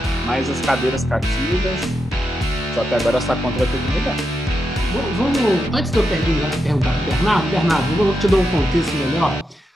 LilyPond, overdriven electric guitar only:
\new Staff \with { instrumentName = "Overdriven electric guitar" } { \clef bass \time 4/4 \key e \minor \tempo 4 = 102 <e, b, e>4 <d a d'>8 <e, b,>8 <a, e a>8 <d a d'>8 <e, b,>8 <e, b, e>8 | <d a d'>4 <g, d g>4 <e, b, e>8 <d a d'>4 <e, b, e>8 | <e, b, e>4 <d a d'>8 <e, b,>8 <a, e a>8 <d a d'>8 <e, b,>8 <e, b, e>8 | <d a d'>4 <g, d g>4 <b, fis b>8 <e, b, e>8 <d a d'>4 | }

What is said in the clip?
mais as cadeiras cativas. Só que agora essa conta vai ter que mudar. Vamos, antes de eu perguntar, para o Bernardo, Bernardo, vou te dar um contexto melhor.